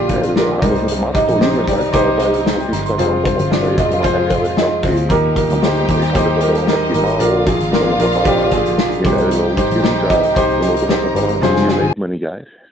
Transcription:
Already playing: A#1 D3 F3 A#3 D4 F4 G4 A#4
0.09 D4 F4 G4, kick, closed hi-hat
0.23 closed hi-hat
0.35 D4 F4 A#4, snare
0.61 C2 G2 C3 D#3 G3 D#4 G4 A#4, kick, closed hi-hat
0.69 C5
0.75 closed hi-hat
0.88 closed hi-hat
1.14 D#4 G4 D#5, kick, closed hi-hat
1.28 A#1, closed hi-hat
1.40 D#4 G4 C5, snare
1.54 closed hi-hat
1.66 C2 D#4 G4 D5, kick, closed hi-hat
1.81 closed hi-hat
1.93 C2 D#4 G4 C5, kick, closed hi-hat
2.19 D#4 G4 D#5, closed hi-hat
2.34 closed hi-hat
2.46 snare
2.60 G5, closed hi-hat
2.73 G1 A#5, snare, closed hi-hat
2.86 C6, closed hi-hat
2.98 F1 C3 F3 G#3 F4 G#4 C5, closed hi-hat
3.25 F4 G#4 C5, kick, closed hi-hat
3.38 G1, closed hi-hat
3.51 F4 G#4 D5, snare
3.64 closed hi-hat
3.77 F1 F4 G#4 D#5, kick, closed hi-hat
3.91 closed hi-hat
4.03 F1 F4 G#4 C5, kick, closed hi-hat
4.29 F4 G#4 C5, kick, closed hi-hat
4.44 closed hi-hat
4.56 F4 G#4 D#5, snare
4.83 D2 F4 G#4 C5, kick, snare, open hi-hat
4.97 closed hi-hat
5.09 D#2 A#2 G3 A#3 D#4 G4 A#4 G5, kick, closed hi-hat
5.36 D#4 G4 A#4, kick, closed hi-hat
5.49 D2, closed hi-hat
5.62 D#4 G4 C5, snare
5.75 closed hi-hat
5.88 D#2 D#4 G4 C5, kick, closed hi-hat
6.02 closed hi-hat
6.15 D#2 D#4 G4 C5, kick, closed hi-hat
6.41 D#4 G4 A#4, closed hi-hat
6.55 closed hi-hat
6.67 D#4 G4 A#4 D#5, snare
6.93 G#1 D#4 G4 A#4, closed hi-hat
7.07 closed hi-hat
7.19 A#1 D3 F3 A#3 D4 F4 A#4 F5, closed hi-hat
7.46 D4 F4 G#4, kick, closed hi-hat
7.59 G#1, closed hi-hat
7.71 D4 F4 A#4, snare
7.98 A#1 D4 F4 A#4, closed hi-hat
8.12 closed hi-hat
8.24 A#1 D4 F4 G4, kick, closed hi-hat
8.39 closed hi-hat
8.51 D4 F4 G#4, kick, closed hi-hat
8.66 closed hi-hat
8.77 D4 F4 G#4, snare
8.92 closed hi-hat
9.04 C2 G2 C3 D#3 G3 D4 D#4 G4 C5 G5, kick, snare, closed hi-hat
9.10 D#4
9.18 closed hi-hat
9.31 closed hi-hat
9.56 D#4 G4 C5, kick, closed hi-hat
9.71 A#1, closed hi-hat
9.82 D#4 G4 C5, snare
10.08 C2 D#4 G4 D#5, kick, closed hi-hat
10.23 closed hi-hat
10.35 C2 D#4 G4 C5, kick, closed hi-hat
10.50 closed hi-hat
10.61 D#4 G4 A#4 C5 A#5, closed hi-hat
10.77 closed hi-hat
10.88 D#4 G4 C5, snare
11.15 G1 D#4 G4 C5, closed hi-hat
11.29 closed hi-hat
11.41 F1 C3 F3 G#3 F4 G#4 C5 G#5, snare
11.56 snare
11.67 F4 G#4 C5, snare
11.82 G1

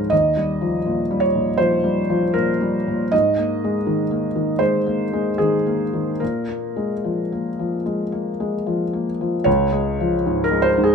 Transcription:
Already playing: G#2 F3 G#3 A#4 C5 C#5
0.10 D#2 D#5
0.37 G3
0.61 F3
0.86 A#2
1.11 G3
1.20 C#5
1.35 A#2
1.58 F3 C5
1.84 G3
2.10 F3
2.34 A#2 A#4
2.61 G3
2.88 A#2
3.12 G#2 D#5
3.38 A#3
3.64 G#3
3.87 D#3
4.11 A#3
4.36 D#3
4.59 G#3 C5
4.86 A#3
5.13 G#3
5.38 D#3 G#4
5.67 A#3
5.93 D#3
6.20 A#2 A#4
6.49 A#3
6.76 G#3
7.05 F3
7.32 A#3
7.59 F3
7.86 G#3
8.12 A#3
8.40 G#3
8.67 F3
8.93 A#3
9.21 F3
9.44 C#2 C#5
9.72 G#3
10.00 F3
10.26 G#2
10.44 A#4
10.51 G#3
10.62 C5
10.78 G#2
10.84 G#4

